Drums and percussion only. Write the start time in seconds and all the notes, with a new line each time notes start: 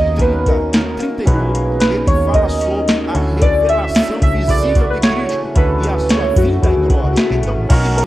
0.19 kick, closed hi-hat
0.46 kick, closed hi-hat
0.73 snare, closed hi-hat
1.00 closed hi-hat
1.27 kick, closed hi-hat
1.55 closed hi-hat
1.80 snare, closed hi-hat
2.07 kick, closed hi-hat
2.34 kick, closed hi-hat
2.61 closed hi-hat
2.88 snare, closed hi-hat
3.15 closed hi-hat
3.42 kick, closed hi-hat
3.69 closed hi-hat
3.95 snare, closed hi-hat
4.22 kick, closed hi-hat
4.48 kick, closed hi-hat
4.75 kick, closed hi-hat
5.02 snare, closed hi-hat
5.29 closed hi-hat
5.56 kick, closed hi-hat
5.83 closed hi-hat
6.09 snare, closed hi-hat
6.36 kick, closed hi-hat
6.63 kick, closed hi-hat
6.90 kick, closed hi-hat
7.16 snare, closed hi-hat
7.43 closed hi-hat
7.70 kick, closed hi-hat, crash
7.98 closed hi-hat